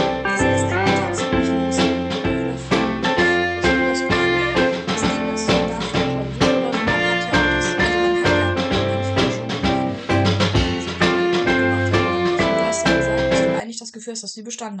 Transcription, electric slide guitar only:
0.00 0.25 A4 loud
0.25 0.39 G4 medium
0.39 0.71 A4 medium
0.72 1.15 G4 medium
1.18 2.52 A4 medium
2.72 3.01 C4 medium
2.72 3.04 G4 medium
3.04 3.17 C4 medium
3.04 3.19 A4 medium
3.19 3.61 F4 medium
3.19 3.65 D5 loud
3.64 4.07 F4 medium
3.64 4.12 C5 medium
4.11 4.53 F4 medium
4.11 4.58 D5 loud
4.57 4.65 F4 medium
4.57 4.66 C5 medium
4.89 5.76 C4 medium
4.89 5.77 A4 medium
6.42 6.71 C4 medium
6.42 6.70 G4 medium
6.74 6.87 C4 medium
6.74 6.87 A4 medium
6.87 7.30 F4 medium
6.87 7.33 D5 loud
7.34 7.76 F4 medium
7.34 7.79 C5 medium
7.80 8.22 F4 medium
7.80 8.27 D5 loud
8.25 8.55 F4 medium
8.25 8.56 C5 medium
8.56 9.45 C4 medium
8.56 9.45 A4 medium
11.02 11.45 F4 medium
11.02 11.47 D5 medium
11.47 11.91 F4 medium
11.47 11.93 C5 medium
11.94 12.37 F4 medium
11.94 12.38 D5 medium
12.39 12.83 G4 medium
12.39 12.87 E5 loud
12.86 13.60 E4 medium
12.86 13.60 C5 medium

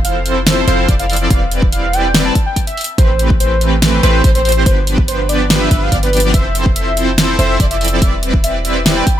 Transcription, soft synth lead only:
0.05 0.22 F5 medium
0.68 0.85 F5 loud
1.00 1.17 F5 loud
1.31 1.42 F5 medium
1.72 1.95 F5 medium
1.93 2.11 G5 loud
2.25 2.36 A5 medium
2.46 2.57 G5 medium
2.67 2.84 E5 loud
2.98 3.21 C5 loud
3.40 3.58 C5 medium
4.03 4.21 C5 loud
4.35 4.52 C5 loud
4.66 4.78 C5 medium
5.08 5.20 C5 medium
5.29 5.46 D5 loud
5.61 5.84 E5 medium
5.82 5.93 F5 medium
6.03 6.20 B4 loud
6.34 6.57 E5 loud
6.76 6.93 E5 medium
7.39 7.56 E5 loud
7.71 7.88 E5 loud
8.02 8.14 E5 medium
8.44 8.56 E5 medium
8.65 8.82 E5 loud
8.96 9.08 G5 medium

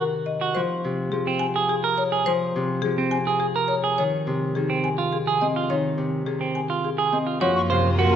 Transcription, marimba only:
0.00 0.17 A#4 medium
0.26 0.45 D#5 medium
0.55 0.74 C5 medium
1.12 1.31 G#4 medium
1.39 1.59 G#5 medium
1.69 1.88 G#4 medium
1.98 2.17 C#5 medium
2.26 2.45 C5 medium
2.82 3.02 G#4 medium
3.11 3.31 G#5 medium
3.40 3.60 G#4 medium
3.68 3.88 C#5 medium
3.98 4.17 C#5 medium
4.55 4.74 G#4 medium
4.84 5.03 G#5 medium
5.13 5.31 G#4 medium
5.41 5.60 D#5 medium
5.70 5.89 C#5 medium
6.26 6.46 G#4 medium
6.55 6.74 G#5 medium
6.84 7.03 G#4 medium
7.13 7.31 D#5 medium
7.41 7.60 C#5 medium
7.70 7.89 F5 medium
7.99 8.15 A#4 medium

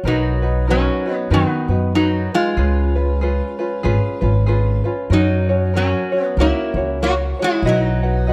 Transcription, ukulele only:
0.05 0.43 D#4 medium
0.05 0.42 F#4 medium
0.05 0.42 A#4 medium
0.05 0.41 B4 medium
0.42 0.67 D#4 soft
0.42 0.67 F#4 soft
0.42 0.67 B4 medium
0.67 1.06 D#4 medium
0.67 1.05 F#4 medium
0.67 1.05 A#4 medium
0.67 1.04 B4 medium
1.06 1.30 D#4 soft
1.06 1.30 F#4 soft
1.06 1.30 B4 medium
1.31 1.69 D#4 medium
1.31 1.69 F#4 medium
1.31 1.69 A#4 medium
1.31 1.68 B4 medium
1.70 1.94 D#4 soft
1.70 1.95 F#4 soft
1.70 1.94 B4 soft
1.95 2.33 D#4 medium
1.95 2.33 F#4 medium
1.95 2.32 A#4 medium
1.95 2.31 B4 medium
2.32 2.57 D#4 soft
2.32 2.57 B4 medium
2.57 2.95 C#4 medium
2.57 2.95 F4 medium
2.57 2.95 G#4 medium
2.57 2.94 B4 medium
2.95 3.21 C#4 soft
2.95 3.21 F4 soft
2.95 3.21 B4 medium
3.21 3.59 C#4 medium
3.21 3.58 F4 medium
3.21 3.59 G#4 medium
3.21 3.58 B4 medium
3.59 3.83 C#4 medium
3.59 3.84 F4 medium
3.59 3.84 B4 medium
3.83 4.21 C#4 medium
3.83 4.21 F4 medium
3.83 4.21 G#4 medium
3.83 4.20 B4 loud
4.21 4.46 C#4 medium
4.21 4.47 F4 medium
4.21 4.47 B4 medium
4.46 4.85 C#4 medium
4.46 4.84 F4 medium
4.46 4.85 G#4 medium
4.46 4.83 B4 medium
4.84 5.11 C#4 soft
4.84 5.11 F4 medium
4.84 5.10 B4 medium
5.11 5.49 C#4 medium
5.11 5.48 F#4 medium
5.11 5.48 A#4 medium
5.11 5.48 C#5 medium
5.49 5.74 C#4 soft
5.49 5.74 F#4 medium
5.49 5.74 C#5 medium
5.74 6.12 C#4 medium
5.74 6.12 F#4 medium
5.74 6.11 A#4 medium
5.74 6.11 C#5 medium
6.12 6.38 C#4 soft
6.12 6.38 F#4 soft
6.12 6.37 C#5 medium
6.38 6.76 C#4 medium
6.38 6.76 F#4 medium
6.38 6.76 A#4 medium
6.38 6.75 C#5 medium
6.76 7.02 C#4 soft
6.76 7.02 F#4 soft
6.76 7.01 C#5 medium
7.02 7.40 C#4 medium
7.02 7.39 F#4 medium
7.02 7.39 A#4 medium
7.02 7.38 C#5 medium
7.39 7.65 C#4 soft
7.39 7.64 F#4 medium
7.39 7.64 C#5 medium
7.65 8.02 F#4 medium
7.65 8.02 B4 medium
7.65 8.02 D#5 medium
7.65 8.02 F#5 medium
8.03 8.27 F#4 soft
8.03 8.28 B4 soft
8.03 8.28 F#5 medium
8.27 8.33 F#4 medium
8.27 8.33 B4 medium
8.27 8.33 D#5 medium
8.27 8.33 F#5 medium

